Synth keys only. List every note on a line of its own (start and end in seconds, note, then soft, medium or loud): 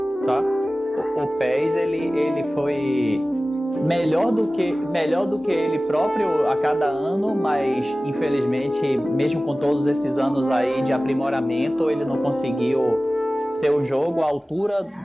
0.00 0.21 C4 medium
0.00 0.21 D4 medium
0.00 0.22 E4 medium
0.00 0.22 G4 medium
0.00 0.23 B4 medium
0.21 1.29 C4 medium
0.21 1.29 D4 medium
0.21 1.29 E4 medium
0.21 1.30 G4 medium
0.21 1.30 B4 medium
1.98 3.06 F3 medium
1.98 3.05 C4 medium
1.98 3.06 D4 medium
1.98 3.06 G4 medium
1.98 3.06 A#4 medium
3.74 4.82 F3 medium
3.74 4.82 C4 medium
3.74 4.82 D4 medium
3.74 4.83 G4 medium
3.74 4.83 A4 medium
5.50 6.58 C4 medium
5.50 6.58 D4 medium
5.50 6.59 E4 medium
5.50 6.59 G4 medium
5.50 6.59 B4 medium
7.27 8.16 A3 medium
7.27 8.15 C4 medium
7.27 8.14 D4 medium
7.27 8.15 E4 medium
7.27 8.16 G5 medium
8.15 8.86 B3 medium
8.15 8.86 D4 medium
8.15 8.86 E4 medium
8.15 8.87 G#4 medium
8.15 8.87 B4 medium
9.03 10.11 A3 medium
9.03 10.11 C4 medium
9.03 10.12 E4 medium
9.03 10.12 G4 medium
9.03 10.12 B4 medium
10.80 11.88 A3 medium
10.80 11.88 C4 medium
10.80 11.88 E4 medium
10.80 11.88 G4 medium
10.80 11.89 A4 medium
12.12 13.54 C4 medium
12.12 13.54 D4 medium
12.12 13.54 E4 medium
12.12 13.54 G4 medium
12.12 13.55 B4 loud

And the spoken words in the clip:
tá? o, o PES ele, ele foi melhor do que melhor do que ele próprio a cada ano, mas infelizmente, mesmo com todos esses anos aí de aprimoramento, ele não conseguiu ser o jogo à altura